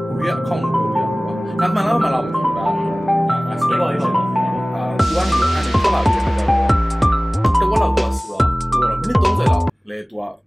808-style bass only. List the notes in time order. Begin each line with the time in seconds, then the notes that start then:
4.99 C2
5.42 E2
5.58 C2
5.74 C2
6.06 C2
6.27 C2
6.48 C2
6.70 A1
7.02 A1
7.33 A2
7.45 A1
7.76 C2
8.40 E1
9.15 E2
9.36 B2
9.46 E2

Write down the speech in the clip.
real account လို့ပြောလို့ရတယ်ကွာဒါမှန်လားမှန်လားမသိတော့ဒါဟိုငါ aspect ပေါ့ပေါ့ပေါ့ အာ तू ကနေပြီးအဲ့နေထွက်လာပြီးတဲ့ခါကျတော့ တဝက်လောက် तू ကဆိုတာဟိုမိနစ်30လောက်လဲ तू က